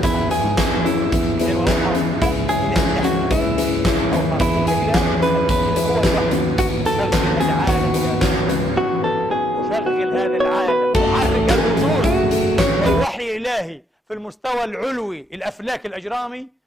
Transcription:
<<
  \new Staff \with { instrumentName = "Clean electric guitar" } { \time 4/4 \key e \major \tempo 4 = 110 e'8 gis'4 e'2 r8 | e'8 gis'4 fis'8 e'4. r8 | e'8 gis'4 b'8 b'4. r8 | fis'8 a'4 gis'8 fis'4. r8 |
fis'8 a'8 gis'4 fis'4 cis''8 b'8 | a'4 gis'4 fis'4 cis''8 b'8 | }
  \new Staff \with { instrumentName = "Upright piano" } { \time 4/4 \key e \major <b e' gis' b'>8 <b e' b'>8 <b e' gis' b'>8 <b e' gis' cis''>8 <b e' gis' b'>8 <b e' gis' b'>8 <b e' gis' b'>8 <b e' gis' b'>8 | <cis' e' gis' b'>8 <cis' e' cis''>8 <cis' e' gis' b'>8 <cis' e' gis' cis''>8 <cis' e' gis' b'>8 <cis' e' gis' b'>8 <cis' e' gis' cis''>8 <cis' e' gis' b'>8 | <b e' gis' b'>8 <b e' gis' b'>8 <b e' gis' cis''>8 <b e' gis' b'>8 <b e' gis' cis''>8 <b e' gis' b'>8 <b e' gis' b'>8 <b dis' fis' b'>8~ | <b dis' fis' b'>8 <b dis' fis' b'>8 <b dis' fis' b'>8 <b dis' fis' b'>8 <b dis' fis' b'>8 <b dis' fis' b'>8 <b dis' fis' cis''>8 <b dis' fis' b'>8 |
<b dis' fis' b'>8 <b dis' fis' b'>8 <b dis' fis' b'>8 <b dis' fis' b'>8 <b dis' fis' b'>8 <b dis' fis' b'>8 <b dis' fis' b'>8 <b dis' fis' b'>8 | <a cis' fis' a'>8 <a cis' fis' a'>8 <a cis' fis' b'>8 <a cis' fis' a'>8 <a cis' fis' gis'>8 <a cis' fis' a'>8 <a cis' fis' b'>8 <b e' gis' b'>8 | }
  \new Staff \with { instrumentName = "Upright piano" } { \clef bass \time 4/4 \key e \major e4. r2 r8 | cis4. r2 r8 | e4. r2 dis8~ | dis4 r2 r8 dis8~ |
dis4 r2. | r2. r8 e8 | }
  \new Staff \with { instrumentName = "Analog synth pad" } { \clef bass \time 4/4 \key e \major r1 | r1 | r1 | r1 |
r1 | <fis a cis'>2.~ <fis a cis'>8 <e gis b>8 | }
  \new Staff \with { instrumentName = "Fingered electric bass" } { \clef bass \time 4/4 \key e \major e,8. gis,16 e,4 e,2 | cis,8. cis,16 cis,4 cis,4. dis,8 | e,8. dis,16 e,4 e,4. dis,8~ | dis,8. b,,16 dis,4 dis,4. cis,8 |
r1 | fis,,8. a,,8 r16 gis,,8 fis,,4 gis,,8 e,,8 | }
  \new DrumStaff \with { instrumentName = "Drums" } \drummode { \time 4/4 <hh bd>8 hh8 <hc hh bd sn>8 hh8 <hh bd>8 hh8 <hc hh bd sn>8 hh8 | <hh bd>8 hh8 <hc hh bd sn>8 hh8 <hh bd>8 hh8 <hc hh bd sn>8 hh8 | <hh bd>8 hh8 <hc hh bd sn>8 hh8 <hh bd>8 hh8 <hc hh bd sn>8 hh8 | <hh bd>8 hh8 <hc hh bd sn>8 hh8 <hh bd>8 hh8 <hc hh bd sn>8 hh8 |
r4 r4 r4 r4 | <cymc bd>8 <hh tomfh>8 <hc hh bd sn>8 hh8 <hh bd>8 hh8 <hc hh bd sn>8 <hh tomfh>8 | }
>>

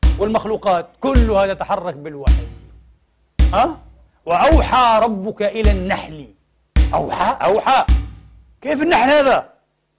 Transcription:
\new DrumStaff \with { instrumentName = "Drums" } \drummode { \time 12/8 \tempo 4. = 53 bd4. bd4. bd4. bd4. | bd4. bd4. bd4. bd4. | }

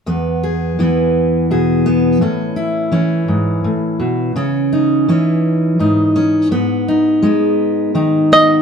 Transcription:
<<
  \new Staff \with { instrumentName = "Five-string banjo" } { \time 6/8 \key e \major \tempo 4. = 56 r2. | r2. | r2. | r2 r8 dis''8 | }
  \new Staff \with { instrumentName = "Steel-string acoustic guitar" } { \time 6/8 \key e \major << { b8 gis'8 b4 gis'8 b8 | cis'8 e'8 cis'2 | cis'8 dis'8 cis'4 dis'8 cis'8 | b8 dis'8 b4 dis'8 b8 | } \\ { e,4 e4 b,4 | a,4 e8 gis,8 a,8 b,8 | cis4 e4 gis,4 | gis,4 gis4 dis4 | } >> }
>>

